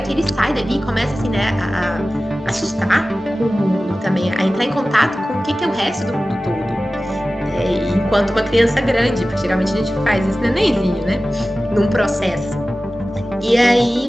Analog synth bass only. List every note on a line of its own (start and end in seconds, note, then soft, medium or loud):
0.07 0.12 G3 medium
0.23 0.32 G2 loud
0.39 0.44 G2 medium
0.55 0.64 G3 loud
0.71 0.80 G3 medium
0.87 1.00 G2 medium
1.03 1.12 D3 loud
1.19 1.24 A#2 loud
1.35 1.43 A#2 loud
1.51 1.59 G2 loud
1.67 1.75 G2 medium
1.83 1.91 D4 loud
1.99 2.07 G3 medium
2.15 2.20 D3 medium
2.30 2.39 D3 loud
2.46 2.52 A#2 loud
2.62 2.68 G3 medium
2.78 2.87 G2 loud
2.94 3.00 G2 medium
3.10 3.19 G3 loud
3.26 3.35 D4 loud
3.42 3.47 D3 medium
3.58 3.67 D3 medium
3.74 3.83 G3 medium
3.90 3.99 G2 loud
4.06 4.15 D3 loud
4.22 4.31 G2 medium
4.38 4.47 D4 loud
4.54 4.63 G3 medium
4.70 4.75 D3 medium
4.86 4.95 D3 loud
5.02 5.07 A#2 loud
5.18 5.23 G3 medium
5.34 5.42 G2 loud
5.50 5.55 G2 medium
5.66 5.74 G3 loud
5.82 5.90 G3 medium
5.97 6.11 G2 medium
6.13 6.22 D3 loud
6.29 6.35 A#2 loud
6.45 6.54 A#2 loud
6.61 6.75 A#2 medium
6.77 6.86 G2 medium
6.93 7.02 D4 loud
7.09 7.18 G3 medium
7.25 7.30 D3 medium
7.41 7.50 D3 loud
7.57 7.62 A#2 loud
7.73 7.78 G3 medium
7.89 7.98 G2 loud
8.05 8.10 G2 medium
8.21 8.30 G3 loud
8.37 8.46 G3 medium
8.53 8.66 G2 medium
8.69 8.78 D3 loud
8.84 8.90 A#2 loud
9.01 9.09 A#2 loud
9.16 9.30 A#2 medium
9.32 9.41 G2 medium
9.49 9.57 D4 loud
9.65 9.73 G3 medium
9.80 9.86 D3 medium
9.96 10.05 D3 loud
10.12 10.18 A#2 loud
10.28 10.34 G3 medium
10.44 10.53 G2 loud
10.60 10.65 G2 medium
10.76 10.85 G3 loud
10.92 11.01 G3 medium
11.08 11.21 G2 medium
11.24 11.33 D3 loud
11.40 11.45 A#2 loud
11.56 11.65 A#2 loud
11.72 11.85 A#2 medium
11.88 11.97 G2 medium
12.04 12.13 D4 loud
12.20 12.29 G3 medium
12.36 12.41 D3 medium
12.52 12.61 D3 loud
12.68 12.73 A#2 loud
12.84 12.89 G3 medium
13.00 13.08 G2 loud
13.16 13.21 G2 medium
13.32 13.40 G3 loud
13.48 13.56 G3 medium
13.64 13.77 G3 loud
13.80 13.85 C3 medium
13.96 14.06 D4 medium